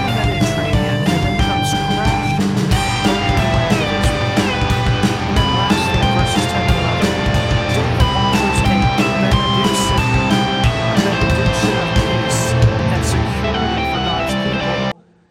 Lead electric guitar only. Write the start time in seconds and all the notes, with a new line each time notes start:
0.07 F5
0.32 E5
0.65 E5
0.74 D5
1.07 F5
1.40 G5
2.72 G5
3.06 F5
3.39 E5
3.72 D5
4.04 D5
4.37 B4
5.37 B5
5.70 A5
6.02 G5
6.35 F5
6.68 F5
7.01 D5
8.00 B5
8.33 A5
8.65 G5
8.99 E5
9.33 C6
9.64 B5
9.98 A5
10.31 G5
10.64 E5
10.96 D5
11.12 C5
13.44 E5
13.54 F#5
13.78 G5
13.95 F#5
14.20 E5
14.29 D5
14.53 C5
14.61 D5